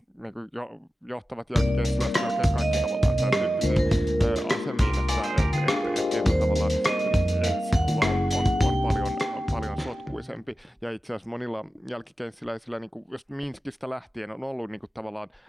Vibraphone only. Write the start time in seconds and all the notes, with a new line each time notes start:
1.59 D5
2.18 F5
2.61 D#5
3.19 D#5
3.64 C5
3.79 A#4
6.30 C5
6.87 D#5
7.46 F5
7.75 F#5
8.33 F#5
8.62 G5